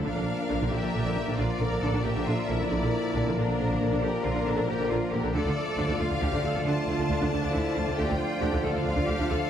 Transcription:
0.04 double bass section A#1, viola section D3 D4, trombone section D3 F3, french horn section A#3 D4, cello section D4, violin section A#4 D5 F5
0.16 double bass section A#1, viola section D3 D4
0.49 double bass section A#1, viola section D3 D4
0.61 double bass section A#1, viola section D3 D4
0.71 double bass section A#1, viola section D3 A#3, cello section G4, violin section E5
0.82 double bass section A#1, viola section D3 D4
0.93 double bass section A#1, viola section D3 D4
1.05 double bass section A#1, viola section D3 D4
1.16 double bass section A#1, viola section D3 A#3
1.27 double bass section A#1, viola section D3 D4
1.38 double bass section A#1, viola section D3 D4, cello section F4, violin section D5
1.59 double bass section A#1, viola section D3 A#3, cello section A#4
1.71 double bass section A#1, viola section D3 D4
1.82 double bass section A#1, viola section D3 D4, cello section A4
1.93 double bass section A#1, viola section D3 D4
2.04 double bass section A#1, viola section D3 A#3, cello section G4, violin section E5
2.15 double bass section A#1, viola section D3 D4
2.26 double bass section A#1, viola section D3 D4, cello section F4
2.48 double bass section A#1, viola section D3 A#3, cello section E4
2.61 double bass section A#1, viola section D3 D4
2.71 double bass section A#1, viola section D3 D4, violin section D5
2.82 double bass section A#1, viola section D3 D4
3.14 double bass section A#1, viola section D3 D4
3.27 double bass section A#1, viola section D3 D4
3.37 double bass section A#1, viola section D3 A#3, cello section D4, violin section A#4
3.48 double bass section A#1, viola section D3 D4
3.59 double bass section A#1, viola section D3 D4
3.70 double bass section A#1, viola section D3 D4
3.81 double bass section A#1, viola section D3 A#3
3.92 double bass section A#1, viola section D3 D4
4.02 double bass section A#1, viola section D3 D4, cello section G4, violin section A#4
4.24 double bass section A#1, viola section D3 A#3, cello section F4
4.34 double bass section A#1, viola section D3 D4
4.46 double bass section A#1, viola section D3 D4, cello section D4
4.57 double bass section A#1, viola section D3 D4
4.67 double bass section A#1, viola section D3 A#3, cello section G4
4.79 double bass section A#1, viola section D3 D4
4.90 double bass section A#1, viola section D3 D4, cello section F4
5.12 double bass section A#1, viola section D3 A#3, cello section G4
5.23 double bass section A#1, viola section D3 D4
5.33 double bass section D2, trombone section D3 F3, viola section D3 D4, french horn section A3 D4, violin section F4 D5, cello section A4
5.45 double bass section D2, viola section D3 D4
5.78 double bass section D2, viola section D3 D4
5.89 double bass section D2, viola section D3 D4
5.99 double bass section D2, viola section D3 A3, cello section F4, violin section F5
6.10 double bass section D2, viola section D3 D4
6.21 double bass section D2, viola section D3 D4, cello section G4
6.33 double bass section D2, viola section D3 D4
6.43 double bass section D2, viola section D3 A3, cello section A4
6.54 double bass section D2, viola section D3 D4
6.65 double bass section D2, viola section D3 D4, cello section F4, violin section A5
6.87 double bass section D2, viola section D3 A3
6.99 double bass section D2, viola section D3 D4
7.10 double bass section D2, viola section D3 D4
7.21 double bass section D2, viola section D3 D4
7.33 double bass section D2, viola section D3 A3, cello section D4
7.42 double bass section D2, viola section D3 D4
7.54 double bass section D2, viola section D3 D4, cello section E4
7.76 double bass section D2, viola section D3 A3, cello section F4
7.87 double bass section D2, viola section D3 D4
7.98 double bass section D2, viola section D3 D4, cello section G4, violin section G5
8.09 double bass section D2, viola section D3 D4
8.20 cello section F4
8.41 double bass section D2, viola section D3 D4, cello section G4
8.52 double bass section D2, viola section D3 D4
8.62 double bass section D2, viola section D3 A3, cello section A4, violin section F5
8.75 double bass section D2, viola section D3 D4
8.85 double bass section D2, viola section D3 D4, cello section F4
8.96 double bass section D2, viola section D3 D4
9.07 double bass section D2, viola section D3 A3, cello section G4
9.19 double bass section D2, viola section D3 D4
9.30 double bass section D2, viola section D3 D4, cello section A4

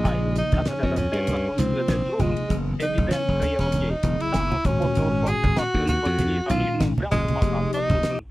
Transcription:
Already playing: tenor saxophone G#3
0.05 slap bass A#1, tine electric piano C#3 F3 A#3 D#4 G#4, kick, hi-hat pedal, ride
0.36 tenor saxophone D#4, hi-hat pedal, ride
0.52 slap bass A#1, kick, snare, ride, high conga, low conga
0.65 tenor saxophone C#4, muted slap bass stroke, snare, hi-hat pedal, ride
0.83 slap bass F2, kick
0.96 tenor saxophone C#4, hi-hat pedal, ride, low conga
1.13 slap bass G2, ride
1.27 hi-hat pedal, ride, high conga
1.57 slap bass C#2, tine electric piano C3 F3 A#3 D#4 F4, tenor saxophone C4, hi-hat pedal, ride
1.88 slap bass A#1, snare, hi-hat pedal, ride
2.18 slap bass G1, tine electric piano C3 F3 A#3 D#4 F4, tenor saxophone G#3, hi-hat pedal, ride, low conga
2.37 ride
2.48 slap bass F#1, tine electric piano C#3 E3 F#3 B3 G#4, kick, hi-hat pedal, ride
2.80 tenor saxophone D#4, hi-hat pedal, ride
2.98 slap bass F#1, kick, ride, high conga, low conga
3.11 tenor saxophone C#4, snare, hi-hat pedal, ride
3.29 slap bass F#1, kick
3.42 hi-hat pedal, ride, low conga
3.59 slap bass E1, tenor saxophone C#4, snare, ride
3.72 hi-hat pedal, ride, high conga
3.91 tenor saxophone D#4
4.03 slap bass E1, tine electric piano C#3 F#3 B3 E4 G#4, kick, hi-hat pedal, ride
4.20 tenor saxophone E4, muted slap bass stroke, ride
4.34 slap bass F#1, snare, hi-hat pedal, ride
4.52 high conga
4.65 slap bass G#1, tine electric piano A#2 D#3 G#3 C#4 F#4, tenor saxophone C#4, kick, hi-hat pedal, ride, low conga
4.82 ride, high conga
4.95 slap bass G#1, hi-hat pedal, ride
5.26 tenor saxophone G#4, hi-hat pedal, ride
5.43 slap bass G#1, kick, ride, high conga, low conga
5.56 tenor saxophone F#4, muted slap bass stroke, snare, hi-hat pedal, ride
5.74 slap bass D#2, kick
5.87 tenor saxophone F#4, hi-hat pedal, ride, low conga
6.05 slap bass F2, ride
6.18 hi-hat pedal, ride, high conga
6.49 slap bass B1, tine electric piano A#2 D#3 G#3 C#4 D#4, tenor saxophone F4, hi-hat pedal, ride
6.80 slap bass G#1, snare, hi-hat pedal, ride
6.98 muted slap bass stroke, high conga
7.11 slap bass F#1, tine electric piano A#2 D#3 G#3 C#4 F4, tenor saxophone G#3, hi-hat pedal, ride, low conga
7.28 ride, high conga
7.41 slap bass F1, tine electric piano C3 F3 A#3 D#4 G4, kick, hi-hat pedal, ride
7.73 tenor saxophone D#4, hi-hat pedal, ride
7.90 slap bass F1, kick, snare, ride, high conga, low conga
8.03 snare, hi-hat pedal, ride

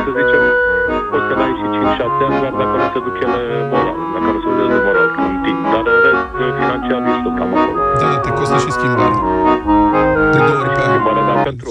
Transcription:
Already playing: clarinet F#4
0.12 accordion B2, clarinet B4
0.38 accordion F#3 B3 D#4
0.61 accordion F#2
0.87 accordion F#3 B3 D#4, clarinet G#4
1.07 accordion G#2
1.11 clarinet F#4
1.34 accordion G#3 C4 D#4, clarinet E4
1.56 accordion G#2, clarinet D#4
1.83 accordion G#3 C4 D#4
2.03 accordion C#3, clarinet F4
2.28 accordion G#3 C#4 F4, clarinet C#4
2.51 accordion G#2, clarinet F4
2.76 accordion G#3 C#4 F4, clarinet F4
2.98 accordion F#2, clarinet F#4
3.25 accordion A#3 C#4 F#4
3.45 accordion C#3
3.72 accordion A#3 C#4 F#4, clarinet D#4
3.93 accordion E3, clarinet E4
4.19 accordion G#3 B3 E4
4.42 accordion B2, clarinet E4
4.68 accordion G#3 B3 E4, clarinet B4
4.89 accordion E3
4.93 clarinet A#4
5.17 accordion G#3 C#4 E4, clarinet C#4
5.39 accordion E3
5.63 accordion G#3 C#4 E4, clarinet E4
5.85 accordion F#2, clarinet A#4
6.10 accordion A#3 C#4 F#4, clarinet F#4
6.33 accordion C#3, clarinet F#4
6.58 accordion A#3 C#4 F#4, clarinet C#4
6.79 accordion B2, clarinet B3
7.04 accordion B3 D#4 F#4
7.28 accordion F#2
7.53 euphonium F#2, accordion B3 D#4 F#4, clarinet D#4
7.74 accordion F#2, euphonium C#3, clarinet G#4
8.01 accordion A#3 C#4 F#4
8.23 euphonium A#2, accordion C#3, clarinet F#4
8.49 euphonium B2, accordion A#3 C#4 F#4, clarinet G#4
8.69 euphonium B2, accordion B2, clarinet F#4
8.96 euphonium G#2, accordion B3 D#4 F#4, clarinet F4
9.18 accordion F#2, euphonium F#2, clarinet D#4
9.44 accordion B3 D#4 F#4
9.65 euphonium G#2, accordion G#2, clarinet D#4
9.91 euphonium D#3, accordion C4 D#4 G#4, clarinet C5
10.12 accordion G#2, euphonium D#3, clarinet A#4
10.37 accordion C4 D#4 G#4
10.50 euphonium C3, clarinet G#4
10.58 accordion C#3, euphonium C#3, clarinet F#4
10.86 accordion G#3 C#4 F#4
10.97 euphonium G#2, clarinet F4
11.08 accordion C#3
11.34 euphonium F#2, accordion G#3 C#4 F4, clarinet D#4

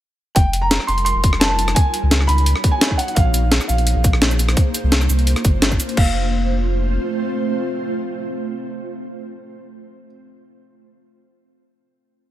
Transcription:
0.35 sub bass F1, ambient pad D#4, grand piano G5, kick, closed hi-hat
0.53 closed hi-hat
0.62 grand piano A#5
0.71 snare, closed hi-hat
0.80 cross-stick
0.87 sub bass F1, grand piano C6, closed hi-hat
0.98 closed hi-hat
1.05 grand piano C6, closed hi-hat
1.15 sub bass F1
1.24 kick, closed hi-hat
1.33 cross-stick
1.40 grand piano A5, snare, closed hi-hat
1.59 closed hi-hat
1.68 cross-stick, closed hi-hat
1.75 grand piano G#5, kick, closed hi-hat
1.94 closed hi-hat
2.03 sub bass C#2
2.11 snare, closed hi-hat
2.21 cross-stick
2.27 sub bass C#2, grand piano B5, closed hi-hat
2.38 closed hi-hat
2.46 closed hi-hat
2.56 cross-stick
2.64 kick, closed hi-hat
2.71 grand piano G#5
2.81 snare, closed hi-hat
2.91 kick
2.97 grand piano F#5, closed hi-hat
3.08 closed hi-hat
3.15 sub bass A#1, ambient pad A#3 C5, grand piano F5, kick, closed hi-hat
3.34 closed hi-hat, cabasa
3.52 snare, closed hi-hat
3.61 cross-stick, cabasa
3.68 sub bass A#1, grand piano F5, closed hi-hat, cabasa
3.78 closed hi-hat
3.87 closed hi-hat
3.96 sub bass A#1
4.04 kick, closed hi-hat, cabasa
4.13 cross-stick
4.22 snare, closed hi-hat
4.31 cabasa
4.39 closed hi-hat, cabasa
4.49 cross-stick, closed hi-hat
4.57 kick, closed hi-hat
4.74 closed hi-hat, cabasa
4.84 sub bass C2
4.92 snare, closed hi-hat
5.01 cross-stick, cabasa
5.09 sub bass C2, closed hi-hat, cabasa
5.19 closed hi-hat
5.27 closed hi-hat
5.36 cross-stick, closed hi-hat
5.45 sub bass G1, kick, closed hi-hat, cabasa
5.62 snare, closed hi-hat
5.71 kick, cabasa
5.80 closed hi-hat, cabasa
5.89 closed hi-hat
5.97 sub bass F1, ambient pad A3 C4 F4 C5, grand piano F5, kick, crash

